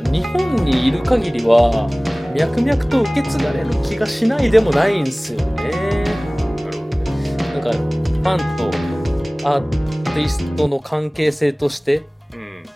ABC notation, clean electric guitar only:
X:1
M:4/4
L:1/16
Q:"Swing 16ths" 1/4=90
K:Dbmix
V:1 name="Clean electric guitar"
z A G6- G z6 z | z B A6- A z3 A2 z2 | z A G6- G z6 z | z B A6- A z3 A2 z2 |]